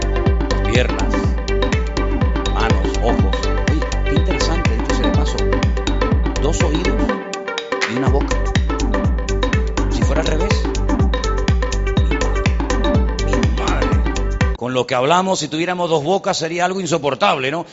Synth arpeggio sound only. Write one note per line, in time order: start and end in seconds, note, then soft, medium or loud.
0.16 0.20 F4 medium
0.26 0.30 G4 medium
0.65 0.67 G4 medium
0.89 0.93 A4 loud
1.14 1.16 G4 medium
1.48 1.50 G4 medium
1.73 1.78 A4 loud
1.97 2.01 G4 medium
2.36 2.38 G4 medium
2.60 2.64 A4 loud
2.84 2.87 G4 medium
3.19 3.21 G4 medium
3.43 3.49 A4 loud
3.68 3.71 G4 medium
4.06 4.08 G4 medium
4.31 4.35 A4 loud
4.55 4.58 G4 medium
4.90 4.92 G4 medium
5.14 5.20 A4 loud
5.38 5.42 G4 medium
5.77 5.79 G4 medium
6.01 6.05 A4 loud
6.26 6.28 G4 medium
6.60 6.63 G4 medium
6.85 6.90 A4 loud
7.09 7.13 G4 medium
7.33 7.37 G4 medium
7.48 7.50 A#4 loud
7.72 7.74 G4 medium
7.97 7.99 G4 medium
8.07 8.10 G4 medium
8.45 8.47 G4 medium
8.70 8.74 A4 loud
8.94 8.97 G4 medium
9.29 9.31 G4 medium
9.53 9.59 A4 loud
9.78 9.81 G4 medium
10.16 10.18 G4 medium
10.41 10.44 A4 loud
10.65 10.68 G4 medium
10.99 11.02 G4 medium
11.24 11.29 A4 loud
11.48 11.52 G4 medium
11.87 11.89 G4 medium
12.11 12.15 A4 loud
12.36 12.38 G4 medium
12.70 12.72 G4 medium
12.94 13.00 A4 loud
13.19 13.23 G4 medium
13.57 13.59 G4 medium
13.82 13.86 A4 loud
14.06 14.09 G4 medium
14.41 14.43 G4 medium